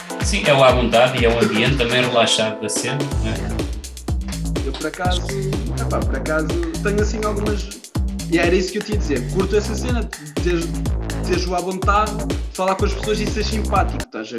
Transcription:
Already playing: riser
0.10 synth stab C4 E4 A4 B4, closed hi-hat, shaker
0.21 kick, clap, closed hi-hat, shaker
0.34 closed hi-hat
0.45 synth stab C4 E4 A4 B4, clap, open hi-hat, shaker
0.58 closed hi-hat, shaker
0.69 kick, clap, closed hi-hat, shaker
0.94 clap, open hi-hat, shaker
1.07 closed hi-hat, shaker
1.18 kick, clap, closed hi-hat, shaker
1.31 clap, closed hi-hat
1.42 clap, open hi-hat, shaker
1.55 synth stab C4 E4 A4 B4, clap, closed hi-hat, shaker
1.66 kick, clap, closed hi-hat, shaker
1.79 clap, closed hi-hat
1.90 clap, open hi-hat, shaker
2.04 synth stab C4 E4 A4 B4, clap, closed hi-hat, shaker
2.76 snare
2.87 synth stab C4 E4 A4 B4
3.00 snare
3.11 wobble bass A1, kick, closed hi-hat, crash, sub drop, shaker
3.35 finger snap, closed hi-hat, open hi-hat, shaker
3.49 shaker
3.59 kick, snare, closed hi-hat, shaker
3.73 closed hi-hat
3.84 closed hi-hat, open hi-hat, shaker
3.97 closed hi-hat, shaker
4.08 wobble bass C2, kick, closed hi-hat, shaker
4.21 snare, closed hi-hat
4.32 wobble bass A1, snare, closed hi-hat, open hi-hat, shaker
4.45 closed hi-hat, shaker
4.55 kick, snare, closed hi-hat, shaker
4.70 closed hi-hat
4.81 closed hi-hat, open hi-hat, shaker
4.94 finger snap, closed hi-hat, shaker
5.05 wobble bass A1, kick, closed hi-hat, shaker
5.18 closed hi-hat
5.29 wobble bass G1, finger snap, open hi-hat, shaker
5.42 closed hi-hat, shaker
5.53 kick, snare, closed hi-hat, shaker
5.66 wobble bass C2, closed hi-hat
5.77 closed hi-hat, open hi-hat, shaker
5.91 closed hi-hat, shaker
6.02 wobble bass A1, kick, closed hi-hat, shaker
6.15 closed hi-hat
6.26 wobble bass A1, finger snap, snare, closed hi-hat, open hi-hat, shaker
6.39 closed hi-hat, shaker
6.50 kick, snare, closed hi-hat, shaker
6.63 finger snap
6.74 wobble bass A1, closed hi-hat, open hi-hat, shaker
6.87 snare, closed hi-hat, shaker
6.98 wobble bass A1, kick, closed hi-hat, shaker
7.23 finger snap, closed hi-hat, open hi-hat, shaker
7.37 shaker
7.46 kick, snare, closed hi-hat, shaker
7.60 closed hi-hat
7.71 closed hi-hat, open hi-hat, shaker
7.84 closed hi-hat, shaker
7.95 wobble bass C2, kick, closed hi-hat, shaker
8.08 snare, closed hi-hat
8.19 wobble bass A1, snare, closed hi-hat, open hi-hat, shaker
8.33 closed hi-hat, shaker
8.43 kick, snare, closed hi-hat, shaker
8.57 closed hi-hat
8.68 closed hi-hat, open hi-hat, shaker
8.81 finger snap, closed hi-hat, shaker
8.92 wobble bass A1, kick, closed hi-hat, shaker
9.05 closed hi-hat
9.16 wobble bass G1, finger snap, open hi-hat, shaker
9.29 closed hi-hat, shaker
9.40 kick, snare, closed hi-hat, shaker
9.53 wobble bass C2, closed hi-hat
9.64 closed hi-hat, open hi-hat, shaker
9.78 closed hi-hat, shaker
9.89 kick, closed hi-hat, shaker
10.02 closed hi-hat
10.13 finger snap, snare, closed hi-hat, open hi-hat, shaker
10.26 closed hi-hat, shaker
10.37 wobble bass A1, kick, snare, closed hi-hat, shaker
10.50 finger snap
10.61 wobble bass A1, closed hi-hat, open hi-hat, shaker
10.74 snare, closed hi-hat, shaker
10.86 wobble bass A1, kick, closed hi-hat, shaker
11.10 finger snap, closed hi-hat, open hi-hat, shaker
11.24 shaker
11.33 kick, snare, closed hi-hat, shaker
11.47 closed hi-hat
11.58 closed hi-hat, open hi-hat, shaker
11.71 closed hi-hat, shaker
11.82 wobble bass C2, kick, closed hi-hat, shaker
11.95 snare, closed hi-hat
12.07 wobble bass A1, snare, closed hi-hat, open hi-hat, shaker
12.20 closed hi-hat, shaker
12.30 kick, snare, closed hi-hat, shaker
12.43 closed hi-hat
12.55 closed hi-hat, open hi-hat, shaker
12.68 finger snap, closed hi-hat, shaker
12.79 wobble bass A1, kick, closed hi-hat, shaker
12.92 closed hi-hat
13.03 wobble bass G1, finger snap, open hi-hat, shaker
13.16 closed hi-hat, shaker
13.26 kick, snare, closed hi-hat, shaker
13.41 wobble bass C2, closed hi-hat
13.51 closed hi-hat, open hi-hat, shaker
13.65 closed hi-hat, shaker
13.76 wobble bass A1, kick, closed hi-hat, shaker
13.89 closed hi-hat
14.00 wobble bass A1, finger snap, snare, closed hi-hat, open hi-hat

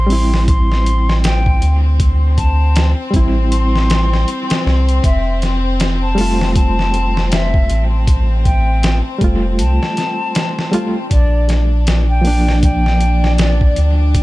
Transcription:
Already playing: sub bass A1, violin section C4, flute C6
0.07 reed electric piano G3 C4, open hi-hat
0.12 reed electric piano E4
0.34 snare
0.48 flute C6, kick, closed hi-hat
0.72 snare
0.86 closed hi-hat
1.09 snare
1.24 flute G5, snare, closed hi-hat
1.46 kick
1.62 sub bass D2, closed hi-hat
2.00 kick, closed hi-hat
2.38 flute A5, kick, closed hi-hat
2.76 snare, closed hi-hat
3.11 sub bass A1, reed electric piano G3 C4, kick, closed hi-hat
3.16 reed electric piano E4
3.51 flute C6, closed hi-hat
3.76 snare
3.90 snare, closed hi-hat
4.13 snare
4.28 closed hi-hat
4.50 snare, closed hi-hat
4.66 sub bass C2, snare
4.89 closed hi-hat
5.04 sub bass F1, flute E5, kick, closed hi-hat
5.42 snare, closed hi-hat
5.80 snare, closed hi-hat
6.02 flute A5
6.15 reed electric piano G3 A3, open hi-hat
6.21 reed electric piano F4
6.41 snare
6.56 flute A5, kick, closed hi-hat
6.79 snare
6.94 closed hi-hat
7.17 snare
7.31 flute E5, snare, closed hi-hat
7.54 kick
7.70 sub bass A1, closed hi-hat
8.07 kick, closed hi-hat
8.45 flute G5, kick, closed hi-hat
8.83 snare, closed hi-hat
9.18 sub bass F1, reed electric piano G3 A3, kick, closed hi-hat
9.24 reed electric piano F4
9.59 sub bass C2, flute A5, closed hi-hat
9.83 snare
9.97 snare, closed hi-hat
10.35 snare, closed hi-hat
10.59 snare
10.71 reed electric piano G3 A3 F4, closed hi-hat
11.11 sub bass A#1, violin section D4, flute D5, kick, closed hi-hat
11.49 snare, closed hi-hat
11.87 snare, closed hi-hat
12.09 flute G5
12.21 reed electric piano F3 A#3, open hi-hat
12.27 reed electric piano D4
12.48 snare
12.63 flute G5, kick, closed hi-hat
12.86 snare
13.01 closed hi-hat
13.24 snare
13.38 flute D5, snare, closed hi-hat
13.61 kick
13.76 sub bass D2, closed hi-hat
14.15 kick, closed hi-hat

